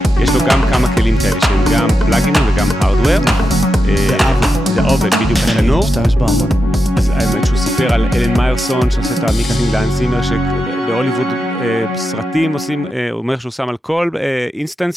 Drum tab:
CC |----------------|----------------|----------------|----------------|
RD |x---x---x---x---|x---x---x---x---|x---x---x---x---|----------------|
HH |x-oxx-oxx-oxx-ox|x-oxx-oxx-oxo-ox|x-oxx-oxx-oxx-ox|x-oxx-oxx-oxo-ox|
CP |----x-x-----x---|----x-------x---|----x-x-----x---|----------------|
SD |--r--r--r--r--r-|-r--r--r--r--r--|r--r--r--r--r-oo|----------------|
BD |o---o-o-o---o---|o---o---o-o-o---|o---o-o---------|o---o---o-o-o---|

CC |----------------|x---------------|----------------|
RD |----------------|----------------|----------------|
HH |x-oxx-oxx-oxx-ox|----------------|----------------|
CP |----------------|----------------|----------------|
SD |----------------|----------------|----------------|
BD |o---o-o-o---o---|o---------------|----------------|